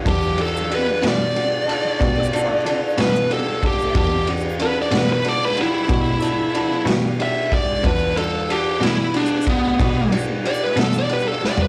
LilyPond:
<<
  \new Staff \with { instrumentName = "Lead electric guitar" } { \time 12/8 \key e \minor \tempo 4. = 62 g'8 a'8 b'8 d''2. b'8 a'8 g'8 | g'8 r8 b'16 d''16 b'16 b'16 d''16 b'16 e'2 r8 e''8 d''8 | b'8 a'8 g'8 e'8 d'8 b4 r8 d''16 b'16 a'16 d''16 b'16 a'16 d''16 b'16 | }
  \new Staff \with { instrumentName = "Upright piano" } { \time 12/8 \key e \minor <d' fis' a'>8 <d' fis' g'>8 <d' fis' g'>8 <d' fis' g'>8 <d' fis' g'>8 <d' fis' a'>8 <d' fis' g'>8 <d' fis' a'>8 <d' fis' a'>8 <d' fis' a'>8 <d' fis' g'>8 <d' fis' a'>8 | <d' fis' a'>8 <d' fis' g'>8 <d' fis' a'>8 <d' fis' g'>8 <d' fis' a'>8 <d' fis' g'>8 <d' fis' g'>8 <d' fis' a'>8 <d' fis' a'>8 <d' fis' g'>8 <d' fis' g'>8 <d' fis' g'>8 | <d' fis' a'>8 <d' fis' a'>8 <d' fis' a'>8 <d' fis' g'>8 <d' fis' g'>8 <d' fis' g'>8 <d' fis' g'>8 <d' fis' g'>8 <d' fis' g'>8 <d' fis' a'>8 <d' fis' g'>8 <d' fis' g'>8 | }
  \new Staff \with { instrumentName = "Clean electric guitar" } { \time 12/8 \key e \minor r4. <e g d' fis'>8 r2 r8 <e g d' fis'>8 r4 | r4. <e g d' fis'>8 r2 r8 <e g d' fis'>8 r4 | r4. <e g d' fis'>8 r2 r8 <e g d' fis'>8 r4 | }
  \new Staff \with { instrumentName = "Cello" } { \clef bass \time 12/8 \key e \minor e,4. b,4. b,4. b,4. | e,4. b,4. b,4. b,4. | e,4. b,4. b,4. b,4. | }
  \new DrumStaff \with { instrumentName = "Drums" } \drummode { \time 12/8 <bd cymr>8 cymr8 cymr8 <cymr sn>8 cymr8 cymr8 <bd cymr>8 cymr8 cymr8 <cymr sn>8 cymr8 <bd cymr>8 | <bd cymr>8 cymr8 cymr8 <cymr sn>8 cymr8 cymr8 <bd cymr>8 cymr8 cymr8 <cymr sn>8 cymr8 <bd cymr>8 | <bd cymr>8 cymr8 cymr8 <cymr sn>8 cymr8 <bd cymr>8 <bd cymr>8 cymr8 cymr8 <cymr sn>8 cymr8 sn16 tomfh16 | }
>>